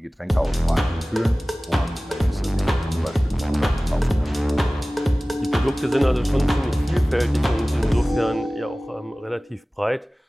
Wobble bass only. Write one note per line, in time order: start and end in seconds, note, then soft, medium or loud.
0.30 0.76 E1 loud
0.77 1.00 E2 loud
2.20 2.67 G1 loud
2.68 3.04 E2 loud
3.30 3.38 E1 loud
3.39 3.62 D2 loud
3.63 4.09 E1 loud
4.11 4.57 D2 loud
4.58 4.81 D2 loud
6.01 6.47 F#1 loud
6.49 6.85 D2 medium
6.87 7.19 D2 loud
7.20 7.43 D2 loud
7.44 7.80 D2 loud
7.83 7.90 F#1 loud
7.92 8.14 E1 medium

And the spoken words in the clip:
Getränkeautomaten, die kühlen, wo man mit einer Münze sich zum Beispiel eine Cola kaufen kann. Die Produkte sind also schon ziemlich vielfältig und insofern ja auch ähm, relativ breit.